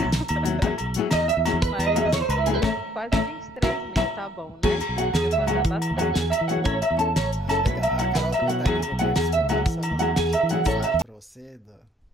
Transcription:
0.04 B1
0.12 snare, closed hi-hat
0.28 D#2, closed hi-hat, low agogo
0.44 F#3 B3 E4, closed hi-hat
0.62 E2 F#3 B3 E4 G#4, kick, closed hi-hat, low agogo
0.78 B1, closed hi-hat, low agogo
0.94 F#3 B3, closed hi-hat
0.99 E4 G#4
1.11 E2 D#5, snare, closed hi-hat, low agogo
1.28 E5, closed hi-hat
1.37 E2
1.45 F#3 B3 E4 G#4, snare, closed hi-hat, low agogo
1.53 E2
1.62 B4, kick, closed hi-hat
1.79 E2, closed hi-hat, low agogo
1.87 D#5
1.95 F#3 B3 E4 G#4 E5, closed hi-hat, low agogo
2.05 E2 D#5
2.13 C#5, snare, closed hi-hat
2.21 C5
2.29 C#2 B4, closed hi-hat, low agogo
2.38 E4
2.46 F#3 B3 E4 G#4, closed hi-hat
2.54 B4
2.62 A1 A3 C#4 E4 A4 C#5 E5, kick, snare, low agogo
3.12 A1 A3 C#4 E4 A4 C#5 E5, kick, snare, low agogo
3.62 B1 F#3 B3 E4 F#4 B4 E5, kick, snare, low agogo
3.96 B1 F#3 B3 E4 F#4 B4 E5, kick, snare, low agogo
4.63 E2 F#3 B3 F#4 G#4, kick, crash, low agogo
4.80 closed hi-hat, low agogo
4.89 B1
4.96 F#3 B3 F#4 G#4 F#5, closed hi-hat
5.13 E2 G#4, snare, closed hi-hat, low agogo
5.31 E5, closed hi-hat
5.39 C#2
5.46 F#3 B3 F#4 G#4 F#5, closed hi-hat, low agogo
5.65 E3, kick, closed hi-hat
5.82 closed hi-hat, low agogo
5.91 E2
5.98 F#3 F#4 G#4 F#5, closed hi-hat, low agogo
6.14 E2 G#4, snare, closed hi-hat
6.30 E5, closed hi-hat, low agogo
6.41 E3
6.48 F#3 B3 F#4 G#4 F#5, closed hi-hat
6.64 A1 C#4 E4 A4 C#5, kick, closed hi-hat, low agogo
6.82 E5, closed hi-hat, low agogo
6.90 E2
6.97 C#4 E4 A4 A5, closed hi-hat
7.16 A1 C#5, snare, closed hi-hat, low agogo
7.33 closed hi-hat
7.40 F#1
7.48 C#4 E4 A4 A5, snare, closed hi-hat, low agogo
7.65 B1 F#3 B3 E4 B4, kick, closed hi-hat
7.82 E5, closed hi-hat, low agogo
7.91 B1
7.98 F#3 B3 E4 F#5, closed hi-hat, low agogo
8.15 B1 B4, snare, closed hi-hat
8.32 E5, closed hi-hat, low agogo
8.41 B2
8.48 F#3 B3 E4 F#5, closed hi-hat
8.65 E2 F#3 B3 E4 G#4, kick, closed hi-hat, low agogo
8.82 closed hi-hat, low agogo
8.92 B1
8.99 F#3 B3 E4 F#5, closed hi-hat
9.03 G#4
9.16 E2 G#4, snare, closed hi-hat, low agogo
9.32 E5, closed hi-hat
9.43 C#2
9.49 F#3 B3 E4 G#4 F#5, closed hi-hat, low agogo
9.66 E3, kick, closed hi-hat
9.83 closed hi-hat, low agogo
9.91 E2
9.99 F#3 B3 E4 G#4 F#5, closed hi-hat, low agogo
10.16 E2 G#4, snare, closed hi-hat
10.33 E5, closed hi-hat, low agogo
10.43 E3
10.49 F#3 B3 E4 F#5, closed hi-hat
10.53 G#4
10.65 A1 E4 A4 C#5, muted nylon-string guitar stroke, kick, closed hi-hat, low agogo
10.83 E5, closed hi-hat, low agogo
10.94 E2

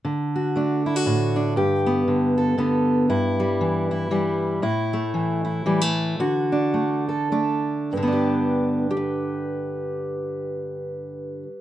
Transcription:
0.05 D3
0.36 F#4
0.56 A3 D4
0.86 E4
0.96 F#4
1.06 A2
1.36 D4
1.56 G2 G4
1.86 B3
2.08 D3
2.38 A4
2.58 D3 B3
3.09 G2 E4
3.40 G3
3.61 E3
3.91 E4
4.11 E3 G3
4.62 A2 E4
4.93 A3
5.14 E3
5.45 E4
5.66 E3 G3
5.81 A3
6.20 D3 F#4
6.52 D4
6.74 A3
7.09 A4
7.32 A3 D4
7.93 G2
7.97 D3
8.03 B3
8.08 D4
8.13 G4
8.91 G4
8.97 B4

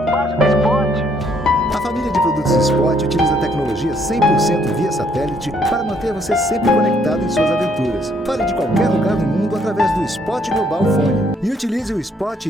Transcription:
Already playing: D#2 D#3 F3 F#3 C#5 D#5 F#5
0.07 F5
0.37 D2 D3 G#3 D5
0.41 F#4 C5
1.46 B5
2.15 A#5
2.45 C#2 C#3 F3
2.49 D#4 C5
3.19 G5
4.19 D#3 G#3 F4 C#5 G#5
5.54 F#5
5.62 G5
6.31 F5
6.62 A#2 F3 G#3 C#4
6.66 C5 G#5
7.37 D#5
8.40 F5
8.69 A2 E3
8.74 G3 D#4 G5
8.80 C#5
9.80 A5
10.51 G5
10.80 G#2 D#3 G3 C4 A#4

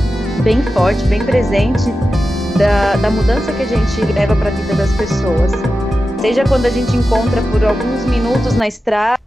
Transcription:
Already playing: G1 F3 A3 A#3 B3 D4 E4 F4 G4 B4
0.13 shaker
0.24 A4, shaker
0.39 A1 G4, shaker
0.51 kick, shaker
0.66 cross-stick, shaker
0.77 G1 A3 B3 D4 G4, shaker
0.94 shaker
1.05 kick, shaker
1.20 cross-stick, shaker
1.31 F1 A3 B3 D4 F4 A5, cross-stick, shaker
1.47 shaker
1.59 G1 G5, kick, shaker
1.74 G1, cross-stick, mid tom, shaker
1.86 G5, open hi-hat, shaker
2.01 G1, mid tom, shaker
2.13 D2 G3 C4 E4 F4 G4 D5 E5, kick, high agogo, shaker
2.29 shaker
2.40 shaker
2.55 D2, high agogo, shaker
2.67 D5, kick, shaker
2.83 cross-stick, shaker
2.94 A1 G3 C4 E4 G4 C5, high agogo, shaker
3.10 shaker
3.21 kick, shaker
3.37 cross-stick, high agogo
3.48 C2 A4, cross-stick, shaker
3.64 shaker
3.75 D2, kick, high agogo, shaker
3.91 shaker
4.02 D2 G3 C4 E4 G4, cross-stick, open hi-hat, shaker
4.18 C2, shaker
4.29 D2 A4, kick, high agogo, shaker
4.45 shaker
4.56 shaker
4.72 D2, high agogo, shaker
4.83 kick, shaker
4.99 cross-stick, shaker
5.10 C2 G3 C4 E4 G4, high agogo, shaker
5.26 shaker
5.37 kick, shaker
5.53 cross-stick, high agogo
5.64 A1 G3 C4 E4 F#4, cross-stick, shaker
5.72 G4
5.80 shaker
5.91 kick, high agogo, shaker
6.08 shaker
6.18 F3 A3 B3 D4 F4, open hi-hat, shaker
6.34 shaker
6.45 G1 B4, kick, high agogo, shaker
6.62 shaker
6.73 shaker
6.88 G1, high agogo, shaker
7.00 B4, kick, shaker
7.15 cross-stick, shaker
7.26 F1 A3 B3 D4 E4 A4, high agogo, shaker
7.34 F4
7.43 G4, shaker
7.53 kick, shaker
7.69 cross-stick, high agogo
7.80 G1, cross-stick, shaker
7.96 shaker
8.07 A1, kick, high agogo, shaker
8.24 shaker
8.34 A1 A3 B3 D4 F4, cross-stick, open hi-hat, shaker
8.50 G1, shaker

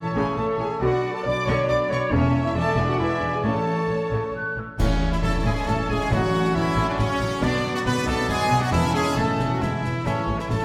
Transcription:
Already playing: A2 E3 A3 C#4 C#5 E5 A5
0.14 A1 A2 C#3 G#4 G#5
0.36 A1 A2 A3 A4 C#5 E5 A5
0.57 A1 A2 E3 G#4 G#5
0.80 B1 B2 D3 F#3 B3 D4 F#4 D5 F#5 B5
1.13 A4 A5
1.22 B1 B2 D3 D5 B5
1.27 D6
1.45 B1 B2 D3 C#5
1.49 C#6
1.66 B1 B2 F#3 D5 B5 D6
1.89 B1 B2 D3 C#5 C#6
2.11 E1 E2 C#3 E3 A3 C#4 C#5 E5 A5
2.44 E4 E5
2.55 E1 E2 E3 G#3 D4 A4 D5 G#5 A5
2.76 E1 E2 D3 G#4 G#5
2.88 F#4 F#5
2.98 E1 E2 G#3 E4 B4 D5 E5 G#5
3.21 E1 E2 E3
3.34 G#4 G#5
3.43 A1 A2 C#3 A3 C#4 A4 C#5 A5
3.89 A1 A2 E3 A5
4.11 A1 A2 C#3
4.24 C#6
4.34 A1 A2 A3 F#6
4.57 A1 A2 E3 E6
4.79 A1 A2 C#3 E3 A3 C#4 C#5 E5, concert bass drum, snare, crash
5.12 E3 E4 E5, snare
5.23 A1 A2 A3 E4 A4 A5, concert bass drum, snare
5.45 A1 A2 G#3 G#4 G#5
5.67 A1 A2 A3 C#4 A4 A5, concert bass drum, snare
5.89 A1 A2 G#3 G#4 G#5
6.01 snare
6.10 A1 A2 F#3 A3 F#4 F#5, concert bass drum, snare
6.34 snare
6.45 snare
6.54 A1 A2 E3 C#4 E4 E5, concert bass drum
6.77 A1 A2, snare
6.88 D3 D4 D5
6.98 A1 A2 C#3 C#4 C#5, concert bass drum, snare
7.20 A1 A2, snare
7.41 B1 B2 D3 B3 D4 D5 F#5, concert bass drum, snare, crash
7.75 F#3 F#4 F#5, snare
7.85 B1 B2 B3 B4 D5 F#5 B5, concert bass drum, snare
8.07 B1 B2 A3 A4 A5
8.29 B1 B2 G#3 B3 G#4 G#5, concert bass drum, snare
8.51 B1 B2
8.61 F#3 F#4 F#5, snare
8.71 E1 E2 E3 C#4 E4 E5 A5, concert bass drum, snare
8.94 G#3 G#4 G#5, snare
9.06 snare
9.17 E1 E2 A3 C#4 A4 E5 A5, concert bass drum
9.39 E1 E2, snare
9.49 F#3 F#4 F#5
9.61 E1 E2 E3 G#3 B3 E4 E5 G#5, concert bass drum, snare
9.84 E1 E2, snare
10.05 A1 A2 C#3 A3 C#4 C#5 E5 A5, concert bass drum, snare, crash
10.28 A1 A2
10.38 E3 E4 E5, snare
10.50 A1 A2 A3 C#4 A4 A5, concert bass drum, snare

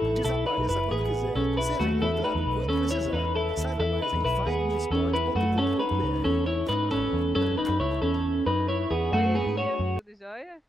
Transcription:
Already playing: E4 A4
0.02 A1
0.25 B1 E4 A4
0.46 D#4 B4
0.58 B1
0.69 F#1 E4 B4
0.91 A1 B3 G#4
1.35 B1 C#4 A4
1.57 E4 B4
1.79 D#2 A3 F#4
2.02 E2 E4 A4
2.24 D#4 B4
2.35 E2
2.46 B1
2.68 D#2 C#4 A4
2.91 E4 C#5
3.13 E2 D#4 B4
3.35 E4 A4
3.57 D#2
3.79 E2 E4 A4
4.02 D#4 B4
4.13 E2
4.25 B1 E4 B4
4.46 D#2 B3 G#4
4.91 E2 C#4 A4
5.14 E4 B4
5.35 F#2 A3 F#4
5.58 C#4 A4
5.79 D#4 B4
5.91 F#2
6.03 C#2
6.24 E2 C#4 A4
6.46 E4 C#5
6.69 G#2 D#4 B4
6.91 C#4 A4
7.13 E2
7.35 F#2 C#4 A4
7.58 D#4 B4
7.69 F#2
7.80 C#2 E4 C#5
8.02 E2 C#4 A4
8.46 F#2 D#4 B4
8.69 E4 C#5
8.91 E2 B3 G#4
9.12 F#2 A3 F#4
9.35 B3 G#4
9.46 G#2
9.57 F#4 C#5
9.79 F#2

